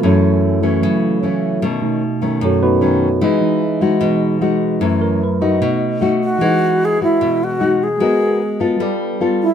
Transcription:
<<
  \new Staff \with { instrumentName = "Alto flute" } { \time 4/4 \key e \major \tempo 4 = 150 r1 | r1 | r1 | r2. r8 fis'8~ |
fis'4 gis'8 e'4 fis'4 gis'8~ | gis'4. r2 e'8 | }
  \new Staff \with { instrumentName = "Tine electric piano" } { \time 4/4 \key e \major <cis' fis' a' cis''>4. r2 r8 | r2 <cis' fis' a' cis''>8 <b dis' fis' b'>4. | <dis' gis' b' dis''>4. r2 r8 | r8 ais'8 b'8 dis''4. r4 |
<e fis' gis' b' dis''>1 | <gis fis' ais' dis''>2 <g f' a' b' d''>2 | }
  \new Staff \with { instrumentName = "Tine electric piano" } { \time 4/4 \key e \major <fis a e'>4. r8 <fis a e'>8 r4. | r8 <b, a dis'>4. r2 | r8 <e gis dis'>4. <e gis dis'>8 r4. | <fis a e'>8 r4. <b, a dis'>2 |
r1 | r1 | }
  \new Staff \with { instrumentName = "Nylon-string guitar" } { \time 4/4 \key e \major << { <e a cis'>4. <e a cis'>4. <e a cis'>4 | <dis a cis'>4 r8 <dis a cis'>4. <dis a cis'>8 r8 | <gis dis' fis'>4 r8 <gis dis' fis'>4. <gis dis' fis'>4 | <e a cis'>4 r8 <a dis' fis'>4. <a dis' fis'>4 |
<gis dis' fis'>4. <gis fis'>4. <gis dis' fis'>8 r8 | <b fis' ais'>4 r8 <b f' a'>4. <b f' a'>8 r8 | } \\ { fis,2 cis2 | b,2 fis,2 | e2 b,2 | fis,2 b,2 |
e2 b,2 | gis2 g2 | } >> }
>>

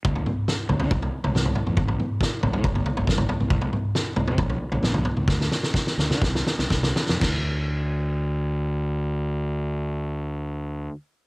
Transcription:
<<
  \new Staff \with { instrumentName = "Fingered electric bass" } { \clef bass \time 4/4 \key d \minor \tempo 4 = 131 d,8 r4 d,16 d16 c,8 r16 c,16 c,8 r16 f,16 | a,,8 r4 a,,16 a,16 g,,8 r16 g,,16 g,,8 r16 c,16 | c,8 r4 c,16 c16 bes,,8 r16 bes,,16 bes,,8 r16 des,16 | d,8 r4 d,16 d16 c,8 r16 c,16 c,8 r16 f,16 |
d,1~ | d,1 | }
  \new DrumStaff \with { instrumentName = "Drums" } \drummode { \time 4/4 <bd tomfh>16 tomfh16 toml8 sn8 <tomfh toml>16 tomfh16 <bd tomfh>16 tomfh8 tomfh16 <sn toml>16 tomfh16 tomfh16 toml16 | <bd tomfh>16 tomfh16 toml8 <bd sn>8 <tomfh toml>16 tomfh16 <bd tomfh>16 tomfh16 tomfh16 tomfh16 <bd sn toml>16 tomfh16 tomfh16 toml16 | <bd tomfh>16 tomfh16 toml8 sn8 <tomfh toml>16 tomfh16 <bd tomfh>16 tomfh8 tomfh16 <sn toml>16 tomfh16 tomfh16 toml16 | <bd sn>16 sn16 sn16 sn16 <bd sn>16 sn16 sn16 sn16 <bd sn>16 sn16 sn16 sn16 <bd sn>16 sn16 sn16 sn16 |
<cymc bd sn>4 r4 r4 r4 | r4 r4 r4 r4 | }
>>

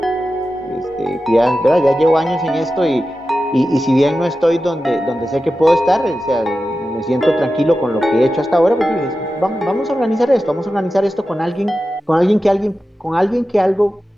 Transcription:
\new Staff \with { instrumentName = "Handbells" } { \time 3/4 \key fis \mixolydian \tempo 4 = 74 << { fis''4~ fis''16 gis''16 ais''16 b''16 ais''16 fis''16 gis''16 fis''16 | \key gis \minor e''4 ais''4 gis''4 | f''4 ais''4 aes''4 | dis''4 gis''4 g''4 |
gis''2 r8 fis''8 | } \\ { fis'4 ais'4 <ais' cis''>4 | cis'4 gis'4 <gis' cis''>4 | d'4 aes'4 <aes' b'>4 | <dis' g' ais'>4 <e' gis' cis''>4 <dis' ais' dis''>4 |
gis'4 b'4 <b' dis''>4 | } >> }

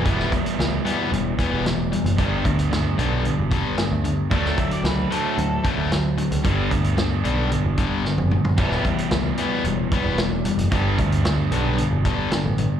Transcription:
<<
  \new Staff \with { instrumentName = "Lead electric guitar" } { \time 4/4 \key e \minor \tempo 4 = 112 r1 | r1 | a''8 e''16 d''16 b'8 a'4 r4. | r1 |
r1 | r1 | }
  \new Staff \with { instrumentName = "Overdriven electric guitar" } { \clef bass \time 4/4 \key e \minor <e g b e'>1 | <g, d g b d'>1 | <d fis a d'>1 | <g, d g b d'>1 |
<e g b e'>1 | <g, d g b d'>1 | }
  \new Staff \with { instrumentName = "Overdriven electric guitar" } { \clef bass \time 4/4 \key e \minor <e g b>8 <e g>8 <e g>8 <e g b>8 <e g>8 <e g b>8 <e g>8 <e g>8 | <g, d g>8 <g, d>8 <g, d>8 <g, d g>8 <g, d>8 <g, d g>8 <g, d>8 <g, d>8 | <d fis a>8 <d fis>8 <d fis>8 <d fis a>8 <d fis>8 <d fis a>8 <d fis>8 <d fis>8 | <g, d g>8 <g, d>8 <g, d>8 <g, d g>8 <g, d>8 <g, d g>8 <g, d>8 <g, d>8 |
<e g b>8 <e g>8 <e g>8 <e g b>8 <e g>8 <e g b>8 <e g>8 <e g>8 | <g, d g>8 <g, d>8 <g, d>8 <g, d g>8 <g, d>8 <g, d g>8 <g, d>8 <g, d>8 | }
  \new Staff \with { instrumentName = "Picked electric bass" } { \clef bass \time 4/4 \key e \minor e,,8 r8 cis,8 r8 e,,8 r16 e,,4 fis,,16 | g,,8 d,4 b,,8. e,,8 r8 d,8 r16 | d,8 r8 cis,8 r8 d,8 r16 d,4 cis,16 | g,,8 d,4 b,,8. e,,8 r8 fis,,8 r16 |
e,,8 r8 cis,8 r8 e,,8 r16 e,,4 fis,,16 | g,,8 d,4 b,,8. e,,8 r8 a,,8 r16 | }
  \new DrumStaff \with { instrumentName = "Drums" } \drummode { \time 4/4 <hh bd>16 sn16 <hh bd>16 hh16 <hh sn>8 hh8 hh8 <hh bd>8 <hh sn>8 hh16 hh16 | <hh bd>8 <hh bd>16 hh16 <hh sn>8 hh8 hh8 <hh bd>8 <hh sn>8 hh8 | <hh bd>16 sn16 <hh bd>16 hh16 <hh sn>8 hh8 hh8 <hh bd>8 <hh sn>8 hh16 hh16 | <hh bd>8 <hh bd>16 hh16 <hh sn>8 hh8 hh8 <hh bd>8 sn16 tommh16 toml16 tomfh16 |
<cymc hh bd>16 sn16 <hh bd>16 hh16 <hh sn>8 hh8 hh8 <hh bd>8 <hh sn>8 hh16 hh16 | <hh bd>8 <hh bd>16 hh16 <hh sn>8 hh8 hh8 <hh bd>8 <hh sn>8 hh8 | }
>>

